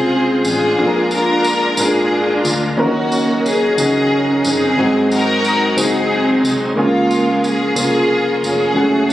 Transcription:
Already playing: C2 C#3 G#3 C4 F4 G#4 C5
0.45 A1 D4 F4 G#4, tambourine
0.77 A#1 A#2 G#3 D4 F4 G#4 A4 A#4
0.87 A#4
1.11 D4 F4 A#4, tambourine
1.44 tambourine
1.77 G#1 D4 F4 G#4 A#4, tambourine
2.45 D2, tambourine
2.77 D#2 C#3 D#3 F#3 A#3 C#4 D#4 F4 A#4
2.81 F#4
2.86 F#4
3.12 tambourine
3.46 G#4, tambourine
3.77 C#2 C#4 D#4 F#4 G#4, tambourine
3.81 G#4
4.45 G1 C4 D#4 G#4, tambourine
4.77 G#1 G#2 F#3 C4 D#4 F#4 G#4
5.11 D#4 F#4 A#4, tambourine
5.44 tambourine
5.76 F#1 C4 D#4 F#4 G#4, tambourine
5.80 G#4
6.43 C2, tambourine
6.75 C#2 C#3 F3 G#3 A#3 C#4 F4 G#4
7.11 tambourine
7.44 G#4, tambourine
7.74 C2 A#3 C#4 F4 G#4, tambourine
7.79 G#4
8.43 F1 C#4 G#4, tambourine
8.74 F#1 F#3 G#3 A3 C#4 F#4 G#5
8.81 A3

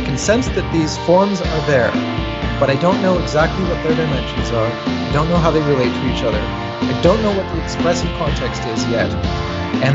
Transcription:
Already playing: A#1 G3 D4 G4 A#4 D5
0.00 G4 A#4
0.22 F1 D4 G4 A#4, floor tom
0.46 C#2 G3 D4 G4 A#4, kick, floor tom
0.71 floor tom
0.95 G3 D4 G4 A#4
1.19 D4 G4 A#4
1.43 D2 D3 A3 D4 F4 A4 D5, kick, crash
1.68 F2 A3 D4 F4
1.92 A2 D3 A3 D4 F4, snare, open hi-hat
2.17 A3 D4 F4, kick
2.42 A#2 D3 A3 D4 F4, kick, open hi-hat
2.67 A3 D4 F4
2.90 A2 D3 A3 D4 F4, snare, open hi-hat
3.15 kick
3.38 D2 D3 A3 D4 F4, kick, open hi-hat
3.63 A3 D4 F4, kick
3.88 D2 D3 A3 D4 F4, snare, open hi-hat
4.13 A3 D4 F4, kick
4.37 A2 D3 A3 D4 F4, kick, open hi-hat
4.61 A3 D4 F4
4.86 F2 D3 A3 D4 F4, snare, open hi-hat
5.10 C2, kick
5.35 A#1 A#2 D3 A#3 D4 F4 A#4, kick, open hi-hat
5.40 D5
5.59 D2 A#3 D4 F4
5.83 F2 D3 A#3 D4 F4, snare, open hi-hat
6.07 A#3 D4 F4, kick
6.32 G2 A#2 D3 A#3 D4 F4, kick, open hi-hat
6.57 A#3 D4 F4
6.81 G1 D3 A#3 D4 F4, snare, open hi-hat
7.02 F1 F4 A4, kick, crash
7.06 F2 C3 F3 A3 C4 C5
7.29 F1 F2 C3 F3 A3 C4 F4
7.54 A3 C4 F4, kick
7.58 F3
7.78 F1 F3 A3 C4 F4, snare, open hi-hat
8.03 F3 A3 C4 F4, kick
8.27 C2 F2 C3 F3 A3 C4 F4, kick, open hi-hat
8.52 F3 A3 C4 F4 C6
8.65 A5
8.76 A1 F3 A3 C4 F4 F5, snare
9.00 D2 E5, mid tom
9.12 floor tom
9.23 D2 D3 A3 D4 F4 A4, kick, open hi-hat, crash
9.29 D5
9.47 F2 A3 D4 F4
9.72 A2 D3 A3 D4 F4, snare, open hi-hat

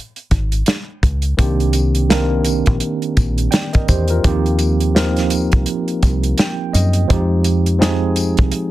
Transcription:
0.16 closed hi-hat
0.31 G#1, kick, closed hi-hat
0.52 closed hi-hat
0.66 snare, closed hi-hat
1.03 C#2, kick, closed hi-hat
1.22 closed hi-hat
1.37 C2 D#3 A#3 C4 D4 G4, kick, closed hi-hat
1.60 closed hi-hat
1.73 closed hi-hat, tambourine
1.95 closed hi-hat
2.09 D#3 A#3 C4 D4 A#4, snare, closed hi-hat
2.45 closed hi-hat, tambourine
2.66 A#1, kick, closed hi-hat
2.80 closed hi-hat
3.02 closed hi-hat
3.17 A#1, kick, closed hi-hat, tambourine
3.38 closed hi-hat
3.51 D5 G5, snare, closed hi-hat
3.73 A#4 D#5, kick, closed hi-hat
3.88 E2 G4 C5, kick, closed hi-hat, tambourine
4.08 F4 A#4, closed hi-hat
4.23 D#2 F3 A#3 C4 D#4 G4, kick, closed hi-hat
4.46 closed hi-hat
4.59 closed hi-hat, tambourine
4.80 closed hi-hat
4.94 F3 A#3 C4 D#4 A#4, snare, closed hi-hat
5.17 snare, closed hi-hat
5.30 closed hi-hat, tambourine
5.52 C2, kick, closed hi-hat
5.66 closed hi-hat
5.88 closed hi-hat
6.03 C2, kick, closed hi-hat, tambourine
6.23 closed hi-hat
6.38 G5, snare, closed hi-hat
6.73 F#2 D#5, closed hi-hat, tambourine
6.93 closed hi-hat
7.08 F2 F3 G#3 C4 D#4 G4, kick, closed hi-hat
7.44 closed hi-hat, tambourine
7.66 closed hi-hat
7.79 F3 G#3 C4 D#4 G#4, snare, closed hi-hat
8.16 closed hi-hat, tambourine
8.37 C2, kick, closed hi-hat
8.52 closed hi-hat

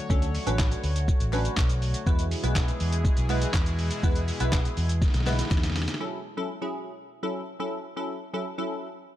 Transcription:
Already playing: D3 F#3 A3 F#4 C#5
0.10 D2 F#3 C#4 D4 A4, kick, shaker
0.22 closed hi-hat, shaker
0.35 open hi-hat, shaker
0.47 A1 F#3 C#4 D4 B4, closed hi-hat, shaker
0.58 kick, snare, clap, shaker
0.72 closed hi-hat, shaker
0.84 D2, open hi-hat, shaker
0.96 closed hi-hat, shaker
1.08 kick, shaker
1.20 A1, closed hi-hat, shaker
1.33 F#3 C#4 D4 B4, clap, open hi-hat, shaker
1.45 closed hi-hat, shaker
1.56 B1, kick, snare, clap, shaker
1.69 closed hi-hat, shaker
1.82 open hi-hat, shaker
1.94 closed hi-hat, shaker
2.06 E2 B2 E3 G#3 B3 E4 G#4 B4, kick, shaker
2.19 closed hi-hat, shaker
2.31 open hi-hat, shaker
2.43 B1 G#3 B3 E4 B4, closed hi-hat, shaker
2.55 kick, snare, clap, shaker
2.68 closed hi-hat, shaker
2.80 E2, open hi-hat, shaker
2.92 closed hi-hat, shaker
3.05 kick, shaker
3.17 B1, closed hi-hat, shaker
3.29 G#3 B3 E4 B4, clap, open hi-hat, shaker
3.42 closed hi-hat, shaker
3.53 E2, kick, snare, clap, shaker
3.66 closed hi-hat, shaker
3.79 open hi-hat, shaker
3.91 closed hi-hat, shaker
4.03 E2 G#3 B3 E4 B4, kick, shaker
4.15 closed hi-hat, shaker
4.28 open hi-hat, shaker
4.40 B1 G#3 B3 E4 B4, closed hi-hat, shaker
4.52 kick, snare, clap, shaker
4.65 closed hi-hat, shaker
4.77 E2, open hi-hat, shaker
4.89 closed hi-hat, shaker
5.02 kick, snare, shaker
5.08 snare
5.14 B1, snare, closed hi-hat, shaker
5.20 snare
5.26 G#3 B3 E4 B4, snare, clap, open hi-hat, shaker
5.33 snare
5.39 snare, closed hi-hat, shaker
5.45 snare
5.51 E2, kick, snare, clap, shaker
5.57 snare
5.63 snare, closed hi-hat, shaker
5.70 snare
5.76 snare, open hi-hat, shaker
5.82 snare
5.88 snare, closed hi-hat, shaker
5.94 snare
6.00 F#3 C#4 E4 A4
6.37 F#3 C#4 E4 A4
6.62 F#3 C#4 E4 G#4
7.23 F#3 C#4 E4 A4
7.60 F#3 C#4 E4 A4
7.96 F#3 C#4 E4 A4
8.33 F#3 C#4 E4 A4
8.58 F#3 C#4 E4 A4

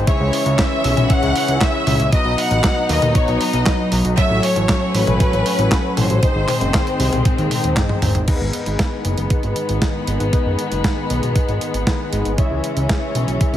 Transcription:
Already playing: G#3
0.07 C#3 E3 C#4 E4 G#4 C#5 E5, kick, closed hi-hat
0.21 C#2
0.33 open hi-hat
0.46 C#2, closed hi-hat
0.58 E5, kick, snare, clap, closed hi-hat
0.84 B1, open hi-hat
0.97 B1, closed hi-hat, high tom
1.10 F#5, kick, closed hi-hat
1.23 C#2, closed hi-hat
1.36 open hi-hat
1.48 C#2, closed hi-hat
1.61 E5, kick, snare, clap, closed hi-hat
1.87 C#2 E4 G#4 C#5 E5, open hi-hat, high tom
2.00 C#2, closed hi-hat
2.12 B2 F#3 B3 D#4 F#4 B4 D#5, kick, closed hi-hat
2.25 B1
2.38 F#5, open hi-hat
2.51 A1, closed hi-hat
2.64 kick, snare, clap, closed hi-hat
2.89 D#2 D#5, open hi-hat
3.02 D#2, closed hi-hat, high tom
3.15 C#5, kick, closed hi-hat
3.28 B1, closed hi-hat
3.41 D#5, open hi-hat
3.53 B1, closed hi-hat
3.66 kick, snare, clap, closed hi-hat
3.92 B1 D#4 F#4 B4 D#5, open hi-hat
4.05 B1, closed hi-hat
4.17 A2 A3 C#4 F#4 A4 C#5 E5, kick, closed hi-hat
4.30 A1
4.43 C#5, open hi-hat
4.56 A1, closed hi-hat
4.69 kick, snare, clap, closed hi-hat
4.95 A1 B4, open hi-hat
5.07 A1, closed hi-hat, high tom
5.20 kick, closed hi-hat
5.33 A1, closed hi-hat
5.46 open hi-hat
5.59 A1, closed hi-hat
5.72 kick, snare, clap, closed hi-hat
5.97 A1 C#4 F#4 A4 C5 C#5, open hi-hat, high tom
6.10 A1, closed hi-hat
6.23 G#2 D#3 G#3 C4 D#4 G#4 C5, kick, closed hi-hat
6.36 G#1
6.48 clap, open hi-hat, high tom
6.61 F#1, closed hi-hat
6.74 kick, snare, clap, closed hi-hat
6.87 closed hi-hat
7.00 C2, open hi-hat
7.13 C2, closed hi-hat, high tom
7.25 kick, closed hi-hat
7.38 D#2, closed hi-hat
7.51 open hi-hat, high tom
7.64 D#2, closed hi-hat
7.77 kick, snare, clap, closed hi-hat, mid tom
7.89 mid tom
8.02 G#1 C4 D#4 G#4 C5, mid tom, open hi-hat
8.15 G#1, closed hi-hat, mid tom
8.28 G#2 D#3 G#3 B3 D#4 G#4 B4, kick, closed hi-hat, crash
8.41 G#1
8.53 closed hi-hat
8.66 G#1, closed hi-hat
8.79 kick, snare, closed hi-hat
9.05 F#1, closed hi-hat
9.18 F#1, closed hi-hat
9.30 kick, closed hi-hat
9.43 G#1, closed hi-hat
9.56 closed hi-hat
9.69 G#1, closed hi-hat
9.82 kick, snare, closed hi-hat
10.07 G#1 G#2 B3 D#4 G#4 B4, closed hi-hat
10.20 G#1, closed hi-hat
10.33 G#2 B3 D#4 G#4 B4, kick, closed hi-hat
10.46 F#1
10.59 closed hi-hat
10.72 F#1, closed hi-hat
10.84 kick, snare, closed hi-hat
11.10 B1, closed hi-hat
11.23 B1, closed hi-hat
11.36 kick, closed hi-hat
11.48 G#1, closed hi-hat
11.61 closed hi-hat
11.74 G#1, closed hi-hat
11.87 kick, snare, closed hi-hat
12.12 G#1 B3 D#4 G#4 B4, closed hi-hat
12.25 G#1, closed hi-hat
12.38 C#3 E3 C#4 E4 G#4 C#5 E5, kick, closed hi-hat
12.51 C#2
12.64 closed hi-hat
12.77 C#2, closed hi-hat
12.89 kick, snare, closed hi-hat
13.15 B1, closed hi-hat
13.28 B1, closed hi-hat
13.41 kick, closed hi-hat
13.53 C#2

